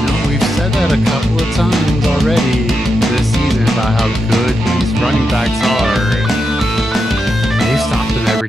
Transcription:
0.07 A1 A2, kick, crash
0.24 A1 A2, kick, ride
0.40 G1 G2, snare, ride
0.57 A1 A2, kick, ride
0.73 F2 F3, kick, ride
0.90 A1 A2, kick, ride
1.06 B1 B2, snare, ride
1.22 A1 A2, kick, ride
1.39 A1 A2, kick, ride
1.55 A1 A2, kick, ride
1.72 G1 G2, snare, ride
1.88 A1 A2, kick, ride
2.04 F2 F3, kick, ride
2.20 A1 A2, kick, ride
2.36 B1 B2, snare, ride
2.53 A1 A2, kick, ride
2.69 A1 A2, kick, ride
2.85 A1 A2, kick, ride
3.01 G1 G2, snare, ride
3.18 A1 A2, kick, ride
3.34 F2 F3, kick, ride
3.50 A1 A2, kick, ride
3.66 B1 B2, snare, ride
3.83 A1 A2, kick, ride
3.99 A1 A2, kick, ride
4.15 A2, kick, ride
4.32 G1 G2, snare, ride
4.48 A1 A2, kick, ride
4.61 F2 F3
4.66 F3, snare
4.81 A1 A2, kick
4.97 D2 D3, mid tom
5.13 floor tom
5.29 A1 A2, kick, open hi-hat
5.46 A2 A3, kick
5.61 E5, snare, open hi-hat
5.79 G2 G3, kick
5.84 D5
5.93 A1 A2 C5, kick, open hi-hat
6.12 A1 A2, kick
6.25 D2 D3 B4, open hi-hat
6.30 snare
6.60 A1 A2 A4, kick, open hi-hat
6.78 A2 A3, kick, snare
6.92 B4, snare, open hi-hat
7.11 G2 G3, kick
7.18 C5
7.27 A1 A2, kick, open hi-hat
7.44 A1 A2, kick
7.50 D5
7.59 D2 D3 E5, snare, open hi-hat
7.93 A1 A2, kick, open hi-hat
8.09 A2 A3, kick
8.26 E5, snare, open hi-hat

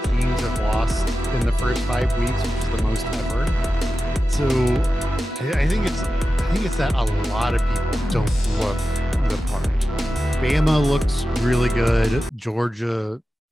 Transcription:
Already playing: E4 F#4 G4 B4 E5
0.04 E1, kick, closed hi-hat
0.21 closed hi-hat
0.30 E4 B4 E5
0.39 snare, closed hi-hat
0.56 kick, closed hi-hat
0.73 kick, closed hi-hat
0.90 kick, closed hi-hat
0.99 E4 B4 E5
1.07 snare, closed hi-hat
1.24 closed hi-hat
1.41 kick, closed hi-hat
1.59 G1, closed hi-hat
1.67 E4 B4 E5
1.76 snare, closed hi-hat
1.93 closed hi-hat
2.01 kick
2.10 G1, closed hi-hat
2.27 closed hi-hat
2.44 E1, snare, closed hi-hat
2.61 closed hi-hat
2.79 E1 B4, kick, closed hi-hat
2.96 closed hi-hat
3.04 E4 B4 E5
3.13 snare, closed hi-hat
3.30 kick, closed hi-hat
3.47 kick, closed hi-hat
3.64 kick, closed hi-hat
3.73 E4 B4 E5
3.81 snare, closed hi-hat
3.99 closed hi-hat
4.16 kick, closed hi-hat
4.33 G1, closed hi-hat
4.41 E4 B4 E5
4.50 snare, closed hi-hat
4.67 closed hi-hat
4.76 kick
4.84 F#1, closed hi-hat
5.01 closed hi-hat
5.10 E4 B4 E5
5.19 snare, closed hi-hat
5.36 closed hi-hat
5.53 E1, kick, closed hi-hat
5.70 closed hi-hat
5.79 E4 B4 E5
5.87 snare, closed hi-hat
6.04 kick, closed hi-hat
6.21 kick, closed hi-hat
6.39 kick, closed hi-hat
6.47 E4 B4 E5
6.56 snare, closed hi-hat
6.73 closed hi-hat
6.90 kick, closed hi-hat
7.07 G1, closed hi-hat
7.16 E4 B4 E5
7.24 snare, closed hi-hat
7.41 closed hi-hat
7.50 kick
7.59 E1, closed hi-hat
7.76 closed hi-hat
7.84 E4 B4 E5
7.93 snare, closed hi-hat, high tom
8.01 high tom
8.10 closed hi-hat, mid tom
8.19 mid tom
8.27 E1 E4 F#4 G4, kick, closed hi-hat, crash
8.44 closed hi-hat
8.53 E4 B4 E5
8.61 snare, closed hi-hat
8.79 E1, open hi-hat
8.96 closed hi-hat
9.13 kick, closed hi-hat
9.21 E4 B4 E5
9.30 snare, closed hi-hat
9.39 kick
9.47 open hi-hat
9.64 kick, closed hi-hat
9.77 D1
9.81 closed hi-hat
9.90 E4 B4 E5
9.99 C1, snare, closed hi-hat
10.16 D2, open hi-hat
10.33 E1, closed hi-hat
10.50 kick, closed hi-hat
10.59 E4 B4 E5
10.67 snare, closed hi-hat
10.81 D#1, open hi-hat
11.01 E1, kick, closed hi-hat
11.19 closed hi-hat
11.27 E4 B4 E5
11.36 snare, closed hi-hat
11.53 E1, open hi-hat
11.70 closed hi-hat
11.87 kick, closed hi-hat
11.96 E4 B4 E5
12.04 snare, closed hi-hat
12.13 kick
12.21 open hi-hat

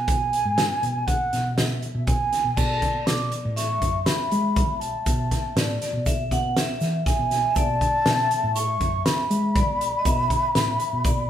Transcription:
Already playing: B2 G#5
0.08 kick, closed hi-hat
0.33 closed hi-hat
0.45 G#2
0.58 snare, closed hi-hat
0.83 B2, closed hi-hat
1.07 F#5, kick, closed hi-hat
1.33 B2, snare, closed hi-hat
1.56 B2 E5, snare, closed hi-hat
1.82 closed hi-hat
1.95 B2
2.06 G#5, kick, closed hi-hat
2.33 snare, closed hi-hat
2.44 B2
2.57 B2 D5 A5, kick, crash, shaker
2.82 kick, closed hi-hat
3.06 B2 D6, snare, closed hi-hat
3.32 closed hi-hat, shaker
3.45 A2
3.56 E5 C#6, snare, closed hi-hat, shaker
3.82 F#2, kick, closed hi-hat
4.06 B5, snare, closed hi-hat
4.31 G#3, closed hi-hat, shaker
4.56 kick, closed hi-hat
4.69 B2
4.80 A5, closed hi-hat
5.06 B2, kick, closed hi-hat, shaker
5.31 kick, snare, closed hi-hat
5.56 A2 D5, snare, closed hi-hat
5.82 D5, snare, closed hi-hat, shaker
5.93 B2
6.06 E5, kick, closed hi-hat, shaker
6.31 B2 F#5, kick, closed hi-hat
6.57 E5, snare, closed hi-hat
6.81 E3, snare, closed hi-hat, shaker
7.06 G#5, kick, snare, closed hi-hat
7.19 B2
7.31 snare, closed hi-hat
7.50 E5
7.55 B2 D5 A5, kick, closed hi-hat, shaker
7.81 kick, closed hi-hat
8.06 B2 E5, snare, closed hi-hat
8.31 closed hi-hat, shaker
8.44 A2
8.55 C#6, closed hi-hat, shaker
8.81 F#2, kick, closed hi-hat
9.05 B5, snare, closed hi-hat
9.31 G#3, closed hi-hat, shaker
9.56 D5, kick, closed hi-hat
9.68 B2
9.81 closed hi-hat
9.99 D#5
10.05 B2 E5, kick, closed hi-hat, shaker
10.30 kick, closed hi-hat
10.55 A2, snare, closed hi-hat, shaker
10.80 closed hi-hat, shaker
10.93 B2
11.04 D5, kick, closed hi-hat, shaker

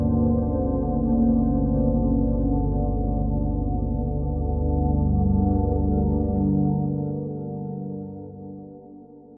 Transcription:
Already playing: G1 D2 A#3 C#4 C5
4.03 G1 D2 G3
4.20 D4
4.37 A#4

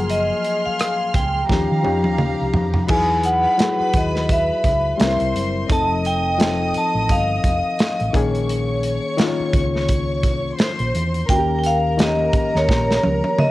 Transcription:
Already playing: F#1 F3 F#3 A#3 G#4 C6 F6
0.10 D#5, closed hi-hat
0.44 closed hi-hat
0.66 F5, muted fingered electric bass stroke
0.80 cross-stick, closed hi-hat
1.14 C#2 G5, kick, closed hi-hat
1.48 D#2 F3 C#4 D#4 G4 F5 A#5, kick, snare
1.52 G4
1.71 D#3
1.83 F2 F3 C#4 D#4 G4, high tom
2.04 D#2, high tom
2.19 mid tom
2.41 C2
2.53 F2, floor tom
2.74 floor tom
2.87 E2 F#3 D#4 E4 G#4 B4 G#5 B5, kick, crash
3.23 F#5, closed hi-hat
3.58 F#3 E4 F#4 G#4, snare, closed hi-hat
3.80 muted fingered electric bass stroke
3.94 D#2 D#5, kick, closed hi-hat
4.16 snare
4.29 E5, kick, closed hi-hat
4.64 C#2, kick, closed hi-hat
4.98 C2 G3 C4 C#4 A#4 C5 C6, snare, closed hi-hat
5.06 E4
5.20 C2, closed hi-hat
5.35 F#1, closed hi-hat
5.68 F1 F3 C4 D#4 A4 D#5 D#6, kick, closed hi-hat
5.72 A5
6.05 G5, closed hi-hat
6.38 F3 C4 D#4 A4, snare, closed hi-hat
6.74 A5, muted fingered electric bass stroke, closed hi-hat
6.95 A1
7.09 G1 F5, kick, closed hi-hat
7.44 F1, kick, closed hi-hat
7.79 snare, closed hi-hat
8.00 A1, closed hi-hat
8.13 A#1 D#3 A#3 C#4 G#4 C#5 C#6, kick, closed hi-hat
8.35 closed hi-hat
8.50 closed hi-hat
8.83 closed hi-hat
9.18 D#3 A#3 C#4 F4, snare, closed hi-hat
9.40 muted fingered electric bass stroke
9.54 C#2, kick, closed hi-hat
9.76 snare
9.89 kick, closed hi-hat
10.23 C2, kick, closed hi-hat
10.59 C5 C6, snare, closed hi-hat
10.79 A#1, closed hi-hat
10.95 E2, closed hi-hat
11.14 closed hi-hat
11.27 D#2 D#3 A#3 C#4 A#4 G5 A#5, kick, closed hi-hat
11.31 F#4
11.38 G4
11.59 G5
11.64 F5, closed hi-hat
11.97 D#3 A#3 C#4 G4, snare, closed hi-hat
12.02 D#5
12.33 muted fingered electric bass stroke, kick, closed hi-hat
12.55 D#2 C#5, snare
12.69 A#1, kick, snare
12.90 snare
13.03 C#2, high tom
13.24 high tom
13.38 D#5, mid tom

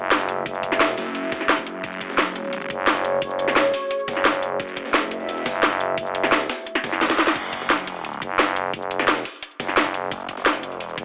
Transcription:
Already playing: F#1 A3 F#4 G#4 E5
0.11 F#1, snare, closed hi-hat
0.20 closed hi-hat, cabasa
0.29 closed hi-hat, cabasa
0.46 F#1, kick, closed hi-hat
0.55 cabasa
0.63 kick, closed hi-hat, cabasa
0.72 snare
0.80 snare, closed hi-hat
0.89 snare, cabasa
0.98 F#1, closed hi-hat, open hi-hat, cabasa
1.15 closed hi-hat
1.24 cabasa
1.32 kick, snare, closed hi-hat, cabasa
1.41 snare
1.49 snare, closed hi-hat
1.58 kick, cabasa
1.67 closed hi-hat, cabasa
1.84 F#1 C#5, kick, closed hi-hat
1.92 cabasa
2.01 kick, closed hi-hat, cabasa
2.10 snare
2.18 snare, closed hi-hat
2.36 closed hi-hat, cabasa
2.44 closed hi-hat
2.53 closed hi-hat
2.61 cabasa
2.70 F#1, kick, closed hi-hat, cabasa
2.87 F#1, snare, closed hi-hat
2.96 closed hi-hat, cabasa
3.04 closed hi-hat, cabasa
3.22 F#1, kick, closed hi-hat
3.30 cabasa
3.39 closed hi-hat, cabasa
3.48 snare
3.56 snare, closed hi-hat
3.65 snare
3.74 closed hi-hat, open hi-hat, cabasa
3.91 closed hi-hat
3.99 cabasa
4.08 F#1, kick, snare, closed hi-hat, cabasa
4.17 snare
4.25 F#1, snare, closed hi-hat
4.34 kick, cabasa
4.42 closed hi-hat, cabasa
4.60 F#1 E5, kick, closed hi-hat
4.68 cabasa
4.77 kick, closed hi-hat, cabasa
4.86 snare
4.94 snare, closed hi-hat
5.11 closed hi-hat, cabasa
5.20 F1, closed hi-hat
5.29 closed hi-hat
5.37 cabasa
5.46 F#1, kick, snare, closed hi-hat, cabasa
5.63 F#1, snare, closed hi-hat
5.72 closed hi-hat, cabasa
5.80 closed hi-hat, cabasa
5.98 F#1, kick, closed hi-hat
6.06 cabasa
6.15 closed hi-hat, cabasa
6.23 snare
6.32 snare, closed hi-hat
6.41 snare, cabasa
6.49 snare, closed hi-hat, cabasa
6.67 closed hi-hat
6.75 snare, closed hi-hat, cabasa
6.84 F#1, kick, snare, closed hi-hat, cabasa
6.93 snare
7.01 F#1, snare, closed hi-hat
7.10 kick, snare, closed hi-hat, cabasa
7.18 snare, closed hi-hat, cabasa
7.27 snare
7.36 F#1, kick, closed hi-hat, crash
7.44 cabasa
7.53 kick, closed hi-hat, cabasa
7.62 snare
7.70 snare, closed hi-hat
7.87 closed hi-hat, cabasa
7.96 closed hi-hat
8.05 closed hi-hat
8.13 cabasa
8.22 F#1, kick, closed hi-hat, cabasa
8.39 F#1, snare, closed hi-hat
8.48 closed hi-hat, cabasa
8.56 closed hi-hat, cabasa
8.74 F#1, kick, closed hi-hat
8.82 cabasa
8.91 closed hi-hat, cabasa
8.99 snare
9.08 snare, closed hi-hat
9.17 snare
9.25 closed hi-hat, open hi-hat, cabasa
9.43 closed hi-hat
9.51 cabasa
9.60 F#1, kick, snare, closed hi-hat, cabasa
9.68 snare
9.77 F#1, snare, closed hi-hat
9.86 kick, cabasa
9.94 closed hi-hat, cabasa
10.11 F#1, kick, closed hi-hat
10.20 cabasa
10.29 kick, closed hi-hat, cabasa
10.37 snare
10.46 snare, closed hi-hat
10.63 closed hi-hat, cabasa
10.71 F1, closed hi-hat
10.80 closed hi-hat
10.89 cabasa
10.98 F#1, kick, closed hi-hat, cabasa

